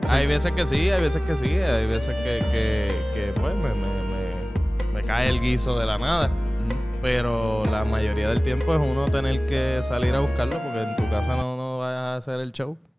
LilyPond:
<<
  \new Staff \with { instrumentName = "Alto saxophone" } { \time 4/4 \key c \minor \tempo 4 = 63 g'2 d''4 c''8 bes'8~ | bes'4 r2. | aes'2 ees''8 des''8 f''8 g''8 | }
  \new Staff \with { instrumentName = "Grand piano" } { \time 4/4 \key c \minor <c g d' ees' bes'>4. r4 <c g d' ees' bes'>4 <aes, aes c' f' bes'>8~ | <aes, aes c' f' bes'>4 r8 <aes, aes c' f' c''>8 r8 <aes, aes c' f' bes'>4 r8 | <des aes ees' f' bes'>4. r4 <des aes ees' e' f' bes'>4 <ees bes d' f' g'>8 | }
  \new Staff \with { instrumentName = "Steel-string acoustic guitar" } { \time 4/4 \key c \minor c16 bes16 ees16 bes16 ees16 bes16 d'16 bes16 c16 bes16 ees16 bes16 ees16 bes16 aes,16 bes16 | aes,16 bes16 f16 bes16 f16 bes16 c'16 bes16 aes,16 bes16 f16 bes16 f16 bes16 c'16 bes16 | des16 bes16 f16 bes16 f16 bes16 ees'16 bes16 des16 bes16 f16 bes16 f16 bes16 ees16 d'16 | }
  \new Staff \with { instrumentName = "808-style bass" } { \clef bass \time 4/4 \key c \minor c,8. c,8. c,4 c,4 aes,,8~ | aes,,8. aes,,8. aes,,4 aes,,4. | des,8. des,8. des,4 des,8 r8 ees,8 | }
  \new DrumStaff \with { instrumentName = "Drums" } \drummode { \time 4/4 bd8. bd16 ss8 bd8 r8 bd8 ss8 bd8 | hh8. bd16 <hh ss>8 bd8 hh8 <hh bd>8 <hh ss>8 hh8 | <hh bd>8. bd16 <hh ss>8 bd8 hh8 <hh bd>8 <hh ss>8 <hh bd>8 | }
>>